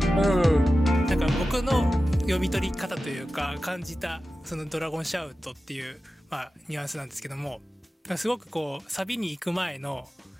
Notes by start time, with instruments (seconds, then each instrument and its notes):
Already playing: fm bass D#1
0.01 analog polysynth D#3 F3 A#3 D4 G4, clean electric guitar D4 F4 G4, closed hi-hat
0.24 closed hi-hat
0.44 fm bass D2, analog polysynth F3 A#3 C4 D4 A4, kick, closed hi-hat
0.66 fm bass D2, closed hi-hat
0.86 clean electric guitar A#3 C4 F4 A4, closed hi-hat
1.08 fm bass D1, analog polysynth F3 A#3 C4 D4 A#4, closed hi-hat
1.28 snare, closed hi-hat
1.51 closed hi-hat
1.70 fm bass D2, analog polysynth F3 A#3 C4 D4 A4, clean electric guitar A#3 C4 F4 A4, kick, closed hi-hat
1.92 fm bass D2, closed hi-hat
2.13 kick, closed hi-hat
2.34 fm bass C2, analog polysynth F3 A#3 C4 D4 A4, closed hi-hat
2.54 fm bass D1, clean electric guitar A#3 C4 F4 A4, kick, closed hi-hat
2.76 analog polysynth F3 A#3 C4 D4 A4, closed hi-hat
2.97 snare, closed hi-hat
3.39 fm bass D2, analog polysynth F3 A#3 C4 D4 A4, clean electric guitar A#3 C4 F4 A4, closed hi-hat
3.62 closed hi-hat
3.82 fm bass D2, analog polysynth F3 A#3 C4 D4 A4, kick, closed hi-hat
4.04 fm bass D2, closed hi-hat
4.23 clean electric guitar A#3 C4 F4 A4, closed hi-hat
4.45 fm bass D1, analog polysynth F3 A#3 C4 D4 A#4, closed hi-hat
4.67 snare, closed hi-hat
4.89 closed hi-hat
5.08 fm bass D2, analog polysynth F3 A#3 C4 D4 A4, clean electric guitar A#3 C4 F4 A4, kick, closed hi-hat
5.31 fm bass D2, closed hi-hat
5.51 kick, closed hi-hat
5.72 analog polysynth F3 A#3 C4 D4 A4, snare, closed hi-hat
5.92 fm bass D1, clean electric guitar A#3 C4 F4 A4, kick, closed hi-hat
6.14 fm bass D2, analog polysynth F3 A#3 C4 D4 A4, closed hi-hat
6.36 fm bass D2, snare, closed hi-hat
6.58 closed hi-hat
6.77 analog polysynth F3 A#3 C4 D4 A4, clean electric guitar A#3 C4 F4 A4, closed hi-hat
7.00 closed hi-hat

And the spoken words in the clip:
うん。なんか僕の読み取り方というか、感じた、そのドラゴンシャウトっていう、まあ、ニュアンスなんですけども、すごくこう、サビに行く前の、